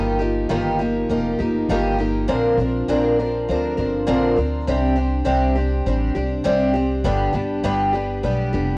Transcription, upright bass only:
0.00 0.46 G1 medium
0.50 1.06 G1 medium
1.10 1.37 F1 medium
1.40 1.67 G1 medium
1.69 2.25 G1 medium
2.29 2.56 A#1 medium
2.57 2.85 A#1 medium
2.88 3.44 A#1 medium
3.49 3.76 D2 medium
3.78 4.05 G1 medium
4.08 4.36 A#1 medium
4.37 4.65 D2 medium
4.68 5.23 C2 medium
5.27 5.82 C2 medium
5.86 6.14 A1 medium
6.16 6.43 C2 medium
6.46 7.06 C2 medium
7.04 7.32 G1 medium
7.34 7.62 G1 medium
7.64 8.19 G1 medium
8.23 8.51 B1 medium
8.54 8.77 F1 medium

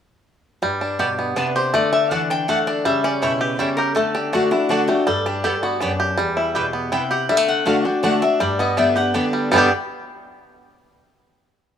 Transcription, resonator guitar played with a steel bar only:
1.36 1.55 B4 medium
1.56 1.73 C5 medium
1.75 1.92 D5 medium
1.93 2.11 E5 medium
2.11 2.29 F#5 medium
2.31 2.48 G5 loud
2.48 2.67 F#5 medium
2.67 2.85 D5 medium
2.86 3.04 E5 medium
3.04 3.22 D5 medium
3.23 3.42 C#5 medium
3.42 3.59 B4 medium
3.59 3.77 C#5 loud
3.77 3.94 A#4 medium
3.95 4.14 A4 medium
4.15 4.32 G4 medium
4.33 4.51 F#4 medium
4.51 4.69 E4 medium
4.69 4.87 F#4 medium
4.88 5.06 G4 medium
5.07 5.25 A4 medium
5.26 5.44 G4 medium
5.44 5.62 A4 medium
5.63 5.81 F#4 medium
5.81 5.93 G4 medium
6.92 7.11 G5 medium
7.11 7.29 F#5 medium
7.29 7.48 E5 medium
7.48 7.66 F#5 loud
7.67 7.85 F5 medium
7.85 8.03 G5 loud
8.04 8.22 F#5 medium
8.22 8.40 E5 loud
8.40 8.59 D5 medium
8.60 8.77 D#5 medium
8.78 8.96 E5 medium
8.97 9.15 F#5 medium
9.15 9.27 G5 medium
9.53 9.70 G5 medium

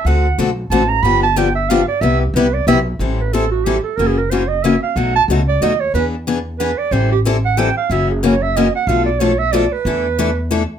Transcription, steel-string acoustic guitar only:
0.06 0.26 D3 medium
0.06 0.26 A3 medium
0.06 0.26 C4 medium
0.06 0.26 F#4 medium
0.06 0.26 A4 medium
0.39 0.49 D3 medium
0.39 0.49 A3 medium
0.39 0.49 C4 medium
0.39 0.49 F#4 loud
0.39 0.50 A4 loud
0.72 0.82 D3 medium
0.72 0.82 A3 medium
0.72 0.82 C4 loud
0.72 0.82 F#4 loud
0.72 0.82 A4 medium
1.04 1.24 D3 medium
1.04 1.24 F3 medium
1.04 1.24 B3 medium
1.04 1.24 D4 medium
1.04 1.24 G4 medium
1.36 1.47 D3 medium
1.36 1.47 F3 medium
1.36 1.47 B3 loud
1.36 1.47 D4 loud
1.36 1.48 G4 loud
1.70 1.80 D3 medium
1.70 1.80 F3 loud
1.70 1.80 B3 loud
1.70 1.81 D4 loud
1.70 1.81 G4 loud
2.02 2.22 C3 medium
2.02 2.22 G3 medium
2.02 2.22 B3 medium
2.02 2.22 E4 medium
2.02 2.22 G4 medium
2.36 2.46 C3 medium
2.36 2.46 G3 medium
2.36 2.46 B3 medium
2.36 2.46 E4 loud
2.36 2.46 G4 loud
2.68 2.78 C3 medium
2.68 2.78 G3 loud
2.68 2.78 B3 medium
2.68 2.78 E4 loud
2.68 2.78 G4 loud
3.00 3.20 E3 medium
3.00 3.20 G3 medium
3.00 3.20 C4 medium
3.00 3.20 E4 medium
3.00 3.20 A4 medium
3.33 3.44 E3 medium
3.33 3.43 G3 medium
3.33 3.44 C4 medium
3.33 3.44 E4 medium
3.33 3.44 A4 medium
3.66 3.76 E3 medium
3.66 3.76 G3 medium
3.66 3.76 C4 medium
3.66 3.77 E4 medium
3.66 3.77 A4 medium
3.99 4.18 C#3 medium
3.99 4.18 E3 medium
3.99 4.19 A#3 medium
3.99 4.19 C#4 medium
3.99 4.19 F#4 medium
4.31 4.42 C#3 medium
4.31 4.42 E3 medium
4.31 4.42 A#3 medium
4.31 4.42 C#4 medium
4.31 4.42 F#4 medium
4.64 4.74 C#3 medium
4.64 4.74 E3 medium
4.64 4.74 A#3 medium
4.64 4.75 C#4 medium
4.64 4.75 F#4 medium
4.96 5.16 B2 medium
4.96 5.16 F#3 medium
4.96 5.16 A3 medium
4.96 5.16 D#4 medium
4.96 5.17 F#4 medium
5.30 5.40 B2 medium
5.30 5.40 F#3 medium
5.30 5.40 A3 medium
5.30 5.40 D#4 medium
5.30 5.41 F#4 loud
5.62 5.72 B2 medium
5.62 5.72 F#3 medium
5.62 5.72 A3 loud
5.62 5.72 D#4 medium
5.62 5.73 F#4 medium
5.95 6.14 E3 medium
5.95 6.14 B3 medium
5.95 6.15 D4 medium
5.95 6.15 G#4 medium
6.27 6.37 E3 medium
6.27 6.38 B3 medium
6.27 6.38 D4 medium
6.27 6.38 G#4 loud
6.60 6.70 E3 medium
6.60 6.70 B3 medium
6.60 6.70 D4 medium
6.60 6.71 G#4 medium
6.92 7.12 E3 medium
6.92 7.12 G3 medium
6.92 7.12 C4 medium
6.92 7.12 E4 medium
6.92 7.12 A4 medium
7.25 7.36 E3 medium
7.25 7.36 G3 medium
7.25 7.36 C4 loud
7.25 7.36 E4 loud
7.25 7.36 A4 medium
7.57 7.68 E3 loud
7.57 7.68 G3 medium
7.57 7.68 C4 medium
7.57 7.68 E4 loud
7.57 7.69 A4 medium
7.91 8.10 C#3 medium
7.91 8.10 E3 medium
7.91 8.10 A#3 medium
7.91 8.11 C#4 medium
7.91 8.11 F#4 medium
8.23 8.33 C#3 medium
8.23 8.34 E3 medium
8.23 8.34 A#3 medium
8.23 8.34 C#4 loud
8.23 8.34 F#4 medium
8.56 8.66 C#3 medium
8.56 8.67 E3 medium
8.56 8.67 A#3 loud
8.56 8.67 C#4 medium
8.56 8.67 F#4 medium
8.89 9.08 B2 medium
8.89 9.08 F3 medium
8.89 9.08 A3 medium
8.89 9.08 D4 medium
8.89 9.09 A4 medium
9.20 9.31 B2 medium
9.20 9.31 F3 medium
9.20 9.31 A3 medium
9.20 9.31 D4 medium
9.20 9.32 A4 medium
9.53 9.64 B2 loud
9.53 9.64 F3 loud
9.53 9.64 A3 loud
9.53 9.64 D4 loud
9.53 9.64 A4 loud
9.86 10.06 E3 medium
9.86 10.06 A3 medium
9.86 10.06 D4 medium
9.86 10.06 E4 medium
9.86 10.06 A4 medium
10.19 10.29 E3 medium
10.19 10.29 A3 medium
10.19 10.29 D4 medium
10.19 10.30 E4 medium
10.19 10.30 A4 loud
10.51 10.61 E3 medium
10.51 10.62 A3 medium
10.51 10.62 D4 medium
10.51 10.62 E4 medium
10.51 10.62 A4 loud

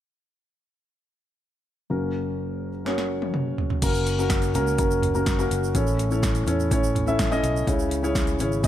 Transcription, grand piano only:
1.90 3.79 F#1 soft
1.90 3.79 F#2 soft
1.90 2.69 A#3 medium
1.90 2.69 C#4 soft
1.90 2.69 F#4 soft
1.90 2.69 A#4 medium
2.85 3.64 A#3 medium
2.85 3.65 C#4 medium
2.85 3.65 F#4 medium
2.85 3.65 C#5 medium
3.83 4.12 A#3 medium
3.83 4.12 C#4 medium
3.83 4.12 F#4 medium
3.83 4.13 A#4 medium
4.19 4.48 A#3 medium
4.19 4.48 C#4 medium
4.19 4.48 F#4 medium
4.19 4.49 A#4 medium
4.54 4.74 A#3 medium
4.54 4.74 C#4 medium
4.54 4.75 F#4 medium
4.54 4.75 A#4 medium
4.78 5.08 A#3 medium
4.78 5.08 C#4 medium
4.78 5.08 F#4 medium
4.78 5.09 A#4 medium
5.14 5.34 A#3 medium
5.14 5.35 C#4 medium
5.14 5.35 F#4 medium
5.14 5.35 A#4 medium
5.38 5.68 A#3 medium
5.38 5.68 C#4 medium
5.38 5.68 F#4 medium
5.38 5.69 A#4 medium
5.75 6.43 A2 medium
5.75 6.05 C#4 medium
5.75 6.05 E4 medium
5.75 6.05 A4 medium
5.75 6.05 C#5 medium
6.11 6.40 C#4 medium
6.11 6.41 E4 medium
6.11 6.41 A4 medium
6.11 6.41 C#5 medium
6.47 6.67 C#4 medium
6.47 6.67 E4 medium
6.47 6.67 A4 medium
6.47 6.67 C#5 medium
6.72 7.01 C#4 medium
6.72 7.01 E4 medium
6.72 7.01 A4 medium
6.72 7.01 C#5 medium
7.06 7.26 C#4 medium
7.06 7.27 E4 medium
7.06 7.27 A4 medium
7.06 7.27 E5 medium
7.31 7.61 C#4 medium
7.31 7.61 E4 medium
7.31 7.61 A4 medium
7.31 7.61 D#5 medium
7.67 8.35 C#3 medium
7.67 7.97 C#4 medium
7.67 7.97 E4 medium
7.67 7.97 G#4 medium
7.67 7.97 C#5 medium
8.03 8.33 C#4 medium
8.03 8.33 E4 medium
8.03 8.33 G#4 medium
8.03 8.33 C#5 medium
8.40 8.59 C#4 medium
8.40 8.60 E4 medium
8.40 8.60 G#4 medium
8.40 8.60 C#5 medium
8.63 8.67 C#4 medium
8.63 8.67 E4 medium
8.63 8.67 G#4 medium

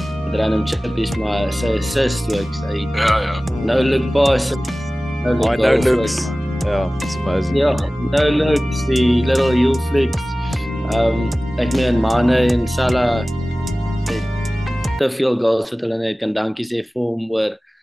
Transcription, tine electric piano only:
0.00 1.07 F3 medium
0.00 1.07 A#3 medium
0.00 1.08 C4 medium
0.00 1.09 D#4 medium
0.00 1.10 G4 medium
1.09 3.42 F3 medium
1.09 3.43 A#3 medium
1.09 3.44 D4 medium
1.15 3.45 D#4 medium
1.15 3.46 G4 medium
3.44 3.52 E3 medium
3.44 5.78 G#3 medium
3.44 5.79 C4 medium
3.50 5.78 F3 medium
3.50 5.80 D4 medium
3.50 5.81 G#4 medium
5.79 8.12 F3 medium
5.79 8.13 G#3 medium
5.79 8.14 C4 medium
5.85 8.15 D4 medium
5.85 8.16 F4 medium
8.15 10.48 F3 medium
8.15 10.49 A#3 medium
8.15 10.50 D4 medium
8.21 10.51 D#4 medium
8.21 10.52 G4 medium
10.50 12.83 F3 medium
10.50 12.84 A#3 medium
10.50 12.85 D4 medium
10.56 12.86 D#4 medium
10.56 12.87 G4 medium
12.86 14.99 F3 medium
12.86 14.99 G#3 medium
12.86 14.99 C4 medium
12.94 14.99 G4 medium

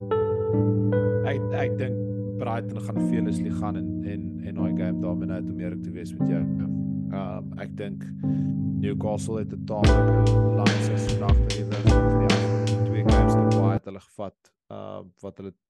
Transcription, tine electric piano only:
0.00 0.52 A2 soft
0.00 0.52 G3 soft
0.00 0.53 D4 medium
0.00 0.16 B4 loud
0.11 0.95 A4 medium
0.53 2.92 A2 medium
0.53 2.92 G3 soft
0.53 2.92 D4 medium
0.93 2.91 B4 medium
2.96 3.51 F3 medium
2.96 3.51 A#3 soft
2.96 3.52 D#4 medium
4.58 4.94 F3 soft
4.58 4.95 A#3 soft
4.58 4.95 D#4 soft
6.20 8.22 D3 medium
6.20 8.22 G3 medium
6.20 8.23 C4 medium
8.23 8.59 D3 soft
8.23 8.59 G3 soft
8.23 8.60 C4 soft
9.82 10.93 A2 medium
9.82 10.94 A3 medium
9.82 10.95 D4 medium
9.87 10.96 G4 medium
9.87 10.97 B4 loud
11.84 12.67 A2 medium
11.84 12.68 A3 medium
11.84 12.69 D4 medium
11.89 12.70 G4 medium
11.89 12.70 B4 loud
13.06 13.78 A2 loud
13.06 13.78 A3 medium
13.06 13.78 D4 medium
13.11 13.78 G4 medium
13.11 13.78 B4 medium

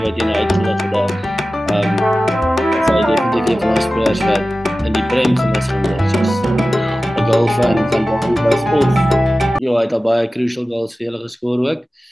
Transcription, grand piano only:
0.00 0.15 A3 medium
0.00 0.15 A4 medium
0.00 0.15 A5 medium
0.20 0.32 E3 medium
0.20 0.32 E4 medium
0.20 0.33 E5 medium
0.35 0.59 G3 medium
0.35 0.59 G4 medium
0.35 0.59 G5 medium
0.64 0.88 G4 medium
0.64 0.89 G5 medium
0.64 0.89 G6 medium
0.94 1.18 B3 medium
0.94 1.18 B4 medium
0.94 1.19 B5 medium
1.23 1.48 G3 medium
1.23 1.48 G4 medium
1.23 1.48 G5 medium
1.53 1.78 D4 medium
1.53 1.78 D5 medium
1.53 1.78 D6 medium
1.83 1.95 G3 medium
1.83 1.95 G4 medium
1.83 1.96 G5 medium
1.97 2.22 G3 medium
1.97 2.22 G4 medium
1.97 2.23 G5 medium
2.27 2.52 E4 medium
2.27 2.52 E5 medium
2.27 2.52 E6 medium
2.57 2.69 G3 medium
2.57 2.70 G4 medium
2.57 2.70 G5 medium
2.71 2.96 C4 medium
2.71 2.96 C5 medium
2.71 2.97 C6 medium
3.02 3.26 F4 medium
3.02 3.26 F5 medium
3.02 3.27 F6 medium
3.32 3.56 A3 medium
3.32 3.56 A4 medium
3.32 3.56 A5 medium
3.61 3.86 F3 loud
3.61 3.86 F4 medium
3.61 3.86 F5 medium
3.91 4.15 C4 medium
3.91 4.15 C5 medium
3.91 4.16 C6 medium
4.20 4.33 G3 medium
4.20 4.33 G4 medium
4.20 4.33 G5 loud
4.35 4.59 G3 medium
4.35 4.60 G4 medium
4.35 4.60 G5 medium
4.64 4.89 D4 medium
4.64 4.90 D5 medium
4.64 4.90 D6 medium
4.94 5.07 G3 medium
4.94 5.07 G4 medium
4.94 5.07 G5 medium
5.09 5.34 B3 medium
5.09 5.34 B4 medium
5.09 5.34 B5 medium
5.38 5.63 E4 medium
5.38 5.64 E5 medium
5.38 5.64 E6 medium
5.68 5.93 G3 medium
5.68 5.93 G4 medium
5.68 5.94 G5 medium
5.98 6.23 E3 medium
5.98 6.23 E4 medium
5.98 6.24 E5 medium
6.28 6.52 B3 medium
6.28 6.53 B4 medium
6.28 6.53 B5 medium
6.58 6.71 E3 medium
6.58 6.71 E4 medium
6.58 6.71 E5 medium
6.73 6.98 E3 medium
6.73 6.98 E4 medium
6.73 6.98 E5 medium
7.03 7.15 G3 medium
7.03 7.15 G4 medium
7.03 7.15 G5 medium
7.17 7.42 D4 medium
7.17 7.42 D5 medium
7.17 7.42 D6 medium
7.47 7.59 G#3 medium
7.47 7.60 G#4 medium
7.47 7.60 G#5 medium
7.62 7.74 F3 medium
7.62 7.74 F4 medium
7.62 7.74 F5 medium
7.76 8.01 D3 medium
7.76 8.01 D4 medium
7.76 8.01 D5 medium
8.06 8.31 A3 medium
8.06 8.31 A4 medium
8.06 8.31 A5 medium
8.36 8.60 D3 medium
8.36 8.61 D4 loud
8.36 8.61 D5 medium
8.66 8.90 G#3 medium
8.66 8.90 G#4 medium
8.66 8.91 G#5 medium
8.96 9.08 E4 medium
8.96 9.08 E5 medium
8.96 9.08 E6 medium
9.10 9.35 E3 medium
9.10 9.35 E4 medium
9.10 9.35 E5 medium
9.40 9.52 G3 medium
9.40 9.53 G4 medium
9.40 9.53 G5 medium
9.55 9.59 D4 medium
9.55 9.59 D5 medium

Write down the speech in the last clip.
wat jy nou uitgelig het daar. Mm. Um as hy definitief een van daai spelers wat in die Prem gemis gaan word, soos Ja. 'n goal van van Bobby was of ja, hy het al baie crucial goals vir hulle geskoor ook,